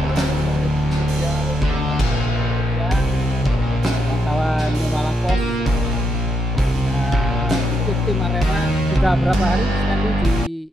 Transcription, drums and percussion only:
0.16 snare, open hi-hat
0.90 snare
1.08 open hi-hat
1.62 kick
1.99 kick, crash
2.91 kick, open hi-hat
3.46 kick
3.83 snare, open hi-hat
4.58 snare
4.75 open hi-hat
5.29 kick
5.66 kick, open hi-hat
6.58 kick, open hi-hat
7.12 kick
7.49 snare, open hi-hat
8.41 kick, open hi-hat
8.96 kick
9.33 kick, crash
10.25 kick, open hi-hat

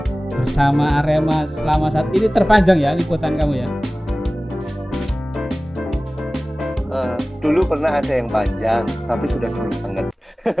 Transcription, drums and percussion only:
0.05 kick, closed hi-hat
0.30 closed hi-hat
0.47 snare, closed hi-hat
0.72 closed hi-hat
0.89 kick, closed hi-hat
1.15 closed hi-hat
1.31 snare, closed hi-hat
1.57 closed hi-hat
1.73 kick, closed hi-hat
1.99 closed hi-hat
2.16 snare, closed hi-hat
2.40 closed hi-hat
2.58 kick, closed hi-hat
2.70 snare
2.83 closed hi-hat
2.99 snare, closed hi-hat
3.24 closed hi-hat
3.41 kick, closed hi-hat
3.67 closed hi-hat
3.83 snare, closed hi-hat
4.08 kick, closed hi-hat
4.25 kick, closed hi-hat
4.50 closed hi-hat
4.67 snare
4.92 snare
5.00 snare
5.08 kick, closed hi-hat
5.34 closed hi-hat
5.51 snare, closed hi-hat
5.75 closed hi-hat
5.93 kick, closed hi-hat
6.05 snare
6.18 closed hi-hat
6.34 snare, closed hi-hat
6.60 snare, closed hi-hat
6.77 kick, closed hi-hat
7.03 closed hi-hat
7.19 snare, closed hi-hat
7.44 closed hi-hat
7.62 kick, closed hi-hat
7.75 snare
7.87 closed hi-hat
8.03 snare, closed hi-hat
8.29 snare, closed hi-hat
8.46 kick, closed hi-hat
8.71 closed hi-hat
8.88 snare, closed hi-hat
9.12 closed hi-hat
9.30 kick, closed hi-hat
9.43 snare
9.55 closed hi-hat
9.71 snare, closed hi-hat
9.97 closed hi-hat

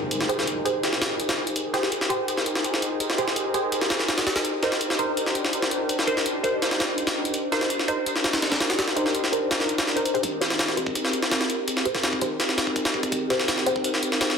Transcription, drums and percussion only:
0.11 closed hi-hat
0.21 snare
0.29 closed hi-hat
0.39 snare
0.47 closed hi-hat
0.66 closed hi-hat
0.83 snare, closed hi-hat
0.93 snare
1.02 snare, closed hi-hat
1.20 closed hi-hat
1.29 snare, closed hi-hat
1.47 closed hi-hat
1.56 closed hi-hat
1.74 snare, closed hi-hat
1.83 snare
1.92 closed hi-hat
2.01 snare
2.10 closed hi-hat
2.28 closed hi-hat
2.37 snare
2.46 closed hi-hat
2.55 snare
2.64 closed hi-hat
2.74 snare
2.82 closed hi-hat
3.00 closed hi-hat
3.10 snare
3.18 closed hi-hat
3.28 snare
3.36 closed hi-hat
3.54 closed hi-hat
3.72 closed hi-hat
3.82 snare
3.90 snare, closed hi-hat
4.00 snare
4.08 snare, closed hi-hat
4.18 snare, closed hi-hat
4.27 snare, closed hi-hat
4.36 snare, closed hi-hat
4.45 closed hi-hat
4.63 snare, closed hi-hat
4.72 snare
4.81 closed hi-hat
4.90 snare
4.99 closed hi-hat
5.17 closed hi-hat
5.26 snare
5.35 closed hi-hat
5.45 snare
5.53 closed hi-hat
5.62 snare
5.71 closed hi-hat
5.89 closed hi-hat
5.99 snare
6.08 closed hi-hat
6.17 snare
6.26 closed hi-hat
6.44 closed hi-hat
6.62 snare, closed hi-hat
6.71 snare
6.80 snare, closed hi-hat
6.98 closed hi-hat
7.07 snare, closed hi-hat
7.25 closed hi-hat
7.34 closed hi-hat
7.52 snare, closed hi-hat
7.61 snare
7.70 closed hi-hat
7.79 snare
7.88 closed hi-hat
8.06 closed hi-hat
8.16 snare
8.24 snare, closed hi-hat
8.33 snare, closed hi-hat
8.42 snare, closed hi-hat
8.52 snare, closed hi-hat
8.60 snare, closed hi-hat
8.70 snare, closed hi-hat
8.79 snare, closed hi-hat
8.88 snare
8.97 closed hi-hat
9.06 snare
9.15 closed hi-hat
9.24 snare
9.33 closed hi-hat
9.51 snare, closed hi-hat
9.60 snare
9.69 closed hi-hat
9.78 snare, closed hi-hat
9.87 snare
9.97 closed hi-hat
10.05 closed hi-hat
10.15 closed hi-hat
10.23 kick, closed hi-hat
10.41 snare, closed hi-hat
10.50 snare
10.59 snare, closed hi-hat
10.69 snare
10.77 closed hi-hat
10.87 kick
10.95 closed hi-hat
11.05 snare
11.13 closed hi-hat
11.23 snare
11.31 snare, closed hi-hat
11.41 snare
11.50 closed hi-hat
11.68 closed hi-hat
11.77 snare
11.85 kick, closed hi-hat
11.95 snare
12.03 snare, closed hi-hat
12.13 kick
12.21 kick, closed hi-hat
12.40 snare, closed hi-hat
12.49 snare
12.58 snare, closed hi-hat
12.67 kick
12.76 kick, closed hi-hat
12.85 snare, closed hi-hat
12.94 kick
13.03 kick, closed hi-hat
13.12 kick, closed hi-hat
13.30 snare, closed hi-hat
13.39 snare
13.48 snare, closed hi-hat
13.58 snare
13.66 closed hi-hat
13.76 kick
13.84 closed hi-hat
13.94 snare
14.03 closed hi-hat
14.12 snare
14.21 snare, closed hi-hat
14.30 snare

